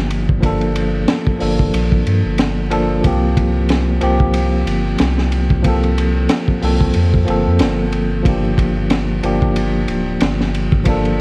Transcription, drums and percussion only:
0.10 ride
0.29 kick
0.43 kick, ride
0.61 ride
0.76 ride
1.08 snare, ride
1.27 kick
1.40 open hi-hat
1.59 kick
1.74 ride
1.92 kick
2.07 ride
2.38 snare, ride
2.71 ride
3.04 kick, ride
3.37 kick, ride
3.69 snare, ride
4.01 ride
4.20 kick
4.34 ride
4.67 ride
4.99 snare, ride
5.18 snare
5.32 ride
5.50 kick
5.64 kick, ride
5.83 ride
5.98 ride
6.29 snare, ride
6.48 kick
6.63 open hi-hat
6.81 kick
6.94 ride
7.14 kick
7.28 ride
7.59 snare, ride
7.92 ride
8.25 kick, ride
8.58 kick, ride
8.90 snare, ride
9.23 ride
9.42 kick
9.56 ride
9.88 ride
10.21 snare, ride
10.41 snare
10.54 ride
10.72 kick
10.85 kick, ride
11.05 ride

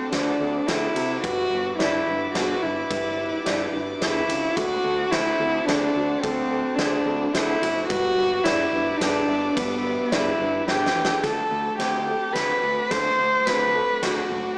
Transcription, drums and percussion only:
0.12 snare, ride
0.68 snare, ride
0.96 ride
1.24 kick, ride
1.80 snare, ride
2.35 snare, ride
2.91 kick, ride
3.46 snare, ride
4.02 snare, ride
4.29 ride
4.57 kick, ride
5.12 snare, ride
5.68 snare, ride
6.23 kick, ride
6.79 snare, ride
7.35 snare, ride
7.63 ride
7.90 kick, ride
8.45 snare, ride
9.01 snare, ride
9.57 kick, ride
10.12 snare, ride
10.68 snare
10.86 snare
11.05 snare
11.24 kick, snare, ride
11.80 snare, ride
12.35 snare, ride
12.91 kick, snare, ride
13.47 snare, ride
14.03 snare, ride

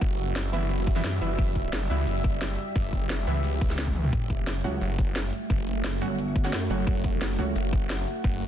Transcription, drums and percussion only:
0.01 kick, closed hi-hat
0.19 closed hi-hat
0.36 snare, closed hi-hat
0.53 closed hi-hat
0.70 closed hi-hat
0.87 kick, closed hi-hat
0.96 snare
1.04 snare, closed hi-hat
1.22 closed hi-hat
1.39 kick, closed hi-hat
1.56 kick, closed hi-hat
1.73 snare, closed hi-hat
1.90 closed hi-hat
2.07 closed hi-hat
2.24 kick, closed hi-hat
2.41 snare, closed hi-hat
2.59 closed hi-hat
2.76 kick, closed hi-hat
2.93 kick, closed hi-hat
3.10 snare, closed hi-hat
3.27 closed hi-hat
3.44 closed hi-hat
3.61 kick, closed hi-hat
3.70 snare
3.79 snare, closed hi-hat, high tom
3.87 kick, high tom
3.96 closed hi-hat, mid tom
4.04 mid tom
4.13 kick, closed hi-hat
4.30 kick, closed hi-hat
4.47 snare, closed hi-hat
4.64 closed hi-hat
4.81 closed hi-hat
4.99 kick, closed hi-hat
5.16 snare, closed hi-hat
5.33 closed hi-hat
5.50 kick, closed hi-hat
5.67 closed hi-hat
5.84 snare, closed hi-hat
6.02 closed hi-hat
6.19 closed hi-hat
6.36 kick, closed hi-hat
6.44 snare
6.53 snare, closed hi-hat
6.70 closed hi-hat
6.87 kick, closed hi-hat
7.04 kick, closed hi-hat
7.21 snare, closed hi-hat
7.39 closed hi-hat
7.56 closed hi-hat
7.73 kick, closed hi-hat
7.90 snare, closed hi-hat
8.07 closed hi-hat
8.24 kick, closed hi-hat
8.41 closed hi-hat

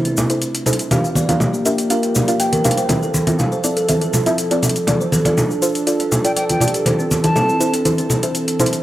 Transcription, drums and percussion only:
0.05 closed hi-hat, shaker
0.17 low conga, shaker
0.30 closed hi-hat, shaker
0.42 closed hi-hat, shaker
0.55 closed hi-hat, shaker
0.66 closed hi-hat, low conga, shaker
0.73 closed hi-hat
0.79 closed hi-hat, shaker
0.91 closed hi-hat, high conga, low conga, shaker
1.05 shaker
1.15 high conga, shaker
1.29 closed hi-hat, high conga, shaker
1.40 low conga, shaker
1.54 shaker
1.65 closed hi-hat, shaker
1.78 closed hi-hat, shaker
1.90 closed hi-hat, shaker
2.03 closed hi-hat, shaker
2.15 low conga, shaker
2.28 closed hi-hat, shaker
2.40 closed hi-hat, shaker
2.53 closed hi-hat, high conga, shaker
2.64 closed hi-hat, low conga, shaker
2.71 closed hi-hat
2.77 closed hi-hat, shaker
2.89 closed hi-hat, high conga, low conga, shaker
3.03 shaker
3.14 high conga, shaker
3.27 closed hi-hat, high conga, shaker
3.39 low conga, shaker
3.52 shaker
3.64 closed hi-hat, shaker
3.77 closed hi-hat, shaker
3.89 closed hi-hat, high conga, shaker
4.01 closed hi-hat, shaker
4.13 low conga, shaker
4.26 closed hi-hat, shaker
4.38 closed hi-hat, shaker
4.51 closed hi-hat, shaker
4.63 closed hi-hat, low conga, shaker
4.69 closed hi-hat
4.76 closed hi-hat, shaker
4.87 closed hi-hat, high conga, low conga, shaker
5.01 shaker
5.12 high conga, shaker
5.25 closed hi-hat, high conga, shaker
5.38 low conga, shaker
5.51 shaker
5.62 closed hi-hat, shaker
5.75 closed hi-hat, shaker
5.87 closed hi-hat, shaker
6.00 closed hi-hat, shaker
6.12 low conga, shaker
6.25 closed hi-hat, shaker
6.37 closed hi-hat, shaker
6.49 closed hi-hat, high conga, shaker
6.60 closed hi-hat, low conga, shaker
6.68 closed hi-hat
6.74 closed hi-hat, shaker
6.86 closed hi-hat, high conga, low conga, shaker
7.00 shaker
7.11 high conga, shaker
7.24 closed hi-hat, high conga, shaker
7.36 low conga, shaker
7.49 shaker
7.61 closed hi-hat, shaker
7.74 closed hi-hat, shaker
7.85 closed hi-hat, high conga, shaker
7.98 closed hi-hat, shaker
8.10 low conga, shaker
8.23 closed hi-hat, shaker
8.35 closed hi-hat, shaker
8.48 closed hi-hat, shaker
8.59 closed hi-hat, low conga, shaker
8.66 closed hi-hat
8.73 closed hi-hat, shaker

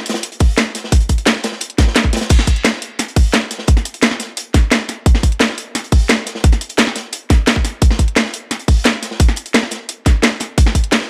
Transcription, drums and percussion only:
0.06 closed hi-hat
0.09 snare, closed hi-hat
0.14 snare, closed hi-hat
0.23 closed hi-hat
0.32 closed hi-hat
0.40 kick, closed hi-hat, open hi-hat
0.57 snare, closed hi-hat
0.75 snare, closed hi-hat
0.84 snare
0.92 kick, closed hi-hat
1.00 closed hi-hat
1.09 kick, closed hi-hat
1.18 closed hi-hat
1.26 snare, closed hi-hat
1.36 snare
1.44 snare, closed hi-hat
1.52 snare
1.61 closed hi-hat
1.70 closed hi-hat
1.78 kick, snare, closed hi-hat
1.87 snare
1.95 snare, closed hi-hat
2.04 kick
2.13 snare, closed hi-hat
2.17 snare, closed hi-hat
2.21 snare, closed hi-hat
2.29 kick, closed hi-hat, crash
2.39 snare
2.47 kick, closed hi-hat
2.56 closed hi-hat
2.64 snare, closed hi-hat
2.73 snare
2.82 closed hi-hat
2.99 snare, closed hi-hat
3.08 closed hi-hat
3.16 kick, closed hi-hat, open hi-hat
3.33 snare, closed hi-hat
3.51 snare, closed hi-hat
3.59 snare
3.68 kick, closed hi-hat
3.77 snare, closed hi-hat
3.85 closed hi-hat
3.94 closed hi-hat
4.02 snare, closed hi-hat
4.10 snare
4.20 snare, closed hi-hat
4.37 closed hi-hat
4.54 kick, snare, closed hi-hat
4.71 snare, closed hi-hat
4.89 snare, closed hi-hat
5.06 kick, closed hi-hat
5.14 snare
5.23 kick, closed hi-hat
5.32 closed hi-hat
5.40 snare, closed hi-hat
5.50 snare
5.58 closed hi-hat
5.75 snare, closed hi-hat
5.84 closed hi-hat
5.92 kick, closed hi-hat, open hi-hat
6.09 snare, closed hi-hat
6.26 snare, closed hi-hat
6.35 snare
6.44 kick, closed hi-hat
6.52 snare, closed hi-hat
6.61 closed hi-hat
6.69 closed hi-hat
6.78 snare, closed hi-hat
6.87 snare
6.96 snare, closed hi-hat
7.13 closed hi-hat
7.30 kick, snare, closed hi-hat
7.47 snare, closed hi-hat
7.56 kick
7.65 snare, closed hi-hat
7.82 kick, closed hi-hat
7.90 snare
7.99 kick, closed hi-hat
8.08 closed hi-hat
8.16 snare, closed hi-hat
8.25 snare
8.34 closed hi-hat
8.51 snare, closed hi-hat
8.59 closed hi-hat
8.68 kick, closed hi-hat, open hi-hat
8.84 snare, closed hi-hat
9.02 snare, closed hi-hat
9.11 snare
9.20 kick, closed hi-hat
9.28 snare, closed hi-hat
9.36 closed hi-hat
9.46 closed hi-hat
9.54 snare, closed hi-hat
9.63 snare
9.71 snare, closed hi-hat
9.89 closed hi-hat
10.06 kick, snare, closed hi-hat
10.22 snare, closed hi-hat
10.40 snare, closed hi-hat
10.58 kick, closed hi-hat
10.66 snare
10.75 kick, closed hi-hat
10.84 closed hi-hat
10.92 snare, closed hi-hat
11.01 snare

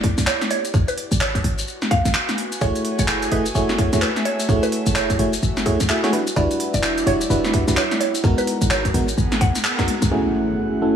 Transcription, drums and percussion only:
0.04 kick, open hi-hat
0.18 snare, closed hi-hat, shaker
0.27 clap, shaker
0.41 snare, closed hi-hat, shaker
0.51 open hi-hat
0.65 closed hi-hat, shaker
0.74 kick, shaker
0.88 closed hi-hat, shaker
0.98 open hi-hat
1.12 closed hi-hat, shaker
1.21 clap, shaker
1.35 kick, closed hi-hat, shaker
1.44 open hi-hat
1.59 open hi-hat, shaker
1.68 shaker
1.82 snare, shaker
1.91 kick, open hi-hat
2.05 snare, closed hi-hat, shaker
2.15 clap, shaker
2.29 snare, closed hi-hat, shaker
2.38 open hi-hat
2.52 closed hi-hat, shaker
2.61 kick, shaker
2.76 closed hi-hat, shaker
2.85 open hi-hat
2.99 closed hi-hat, shaker
3.08 clap, shaker
3.22 closed hi-hat, shaker
3.32 open hi-hat
3.46 closed hi-hat, shaker
3.55 shaker
3.69 snare, shaker
3.78 kick, open hi-hat
3.93 snare, closed hi-hat, shaker
4.02 clap, shaker
4.16 snare, closed hi-hat, shaker
4.25 open hi-hat
4.40 closed hi-hat, shaker
4.49 kick, shaker
4.63 closed hi-hat, shaker
4.72 open hi-hat
4.86 closed hi-hat, shaker
4.96 clap, shaker
5.10 kick, closed hi-hat, shaker
5.19 open hi-hat
5.33 open hi-hat, shaker
5.43 shaker
5.57 snare, shaker
5.66 kick, open hi-hat
5.80 snare, closed hi-hat, shaker
5.90 clap, shaker
6.04 snare, closed hi-hat, shaker
6.13 open hi-hat
6.27 closed hi-hat, shaker
6.36 kick, shaker
6.51 closed hi-hat, shaker
6.60 open hi-hat
6.74 closed hi-hat, shaker
6.83 clap, shaker
6.98 closed hi-hat, shaker
7.07 open hi-hat
7.21 closed hi-hat, shaker
7.30 shaker
7.45 snare, shaker
7.54 kick, open hi-hat
7.68 snare, closed hi-hat, shaker
7.77 clap, shaker
7.91 snare, closed hi-hat, shaker
8.01 open hi-hat
8.15 closed hi-hat, shaker
8.24 kick, shaker
8.38 closed hi-hat, shaker
8.47 open hi-hat
8.62 closed hi-hat, shaker
8.71 clap, shaker
8.85 kick, closed hi-hat, shaker
8.94 open hi-hat
9.08 open hi-hat, shaker
9.18 shaker
9.32 snare, closed hi-hat, shaker
9.41 kick, open hi-hat
9.55 snare, closed hi-hat, shaker
9.65 clap, shaker
9.79 kick, snare, closed hi-hat, shaker
9.88 open hi-hat
10.02 closed hi-hat, shaker
10.49 closed hi-hat
10.72 closed hi-hat

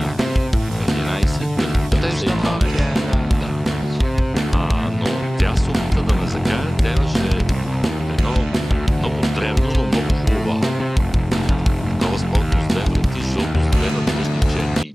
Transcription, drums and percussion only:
0.01 open hi-hat
0.19 snare, open hi-hat
0.29 snare
0.36 kick, open hi-hat
0.53 kick, open hi-hat
0.71 open hi-hat
0.88 snare, open hi-hat
1.05 open hi-hat
1.23 kick, open hi-hat
1.41 open hi-hat
1.58 snare, open hi-hat
1.68 snare
1.75 kick, open hi-hat
1.92 kick, snare
2.27 snare
2.44 snare
2.61 kick, crash
2.79 kick
2.95 snare, open hi-hat
3.13 kick
3.31 kick, open hi-hat
3.66 snare, open hi-hat
4.00 kick, open hi-hat
4.18 kick
4.36 snare, open hi-hat
4.53 kick
4.70 kick, open hi-hat
5.05 snare, open hi-hat
5.40 kick, open hi-hat
5.57 kick
5.74 snare, open hi-hat
5.92 kick
6.09 kick, open hi-hat
6.45 snare, open hi-hat
6.79 kick, open hi-hat
6.97 kick
7.15 snare, open hi-hat
7.24 snare
7.31 kick
7.40 kick
7.49 kick, open hi-hat
7.83 snare, open hi-hat
8.19 kick, crash
8.36 kick
8.54 snare, open hi-hat
8.63 snare
8.71 kick
8.88 kick, open hi-hat
9.23 snare, open hi-hat
9.57 kick, open hi-hat
9.75 kick
9.92 snare, open hi-hat
10.10 kick
10.27 kick, open hi-hat
10.62 snare, open hi-hat
10.97 kick, open hi-hat
11.14 kick
11.31 snare, open hi-hat
11.42 snare
11.49 kick
11.66 kick, open hi-hat
12.01 snare, open hi-hat
12.35 kick, open hi-hat
12.52 kick
12.69 snare, open hi-hat
12.78 snare
12.86 kick
12.95 kick
13.04 kick, open hi-hat
13.38 snare
13.55 floor tom
13.72 kick, crash
13.82 snare
13.89 crash
14.07 snare, crash
14.25 crash
14.42 kick, crash
14.60 crash
14.76 snare, crash

